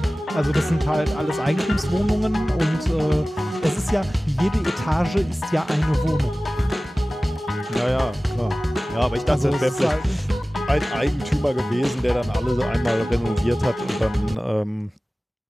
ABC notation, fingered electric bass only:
X:1
M:4/4
L:1/16
Q:1/4=117
K:D#m
V:1 name="Fingered electric bass" clef=bass
D,, z2 C,, D,,2 z3 D, z D, z E,,, F,,, =G,,, | G,,,3 B,,, z2 B,,, z D,, z G,, z2 B,,, z =G,,, | G,,,3 D,, z2 G,,, z D,,2 z4 B,,, =G,,, | G,,,3 B,,, z2 B,,, z D,, z G,, z2 B,,, z =G,,, |
G,,,3 D,, z2 G,,, z D,,2 z4 B,,, =G,,, | G,,,3 B,,, z2 B,,, z D,, z G,, z2 B,,, z =G,,, | G,,,3 D,, z2 G,,, z D,,2 z4 B,,, =G,,, |]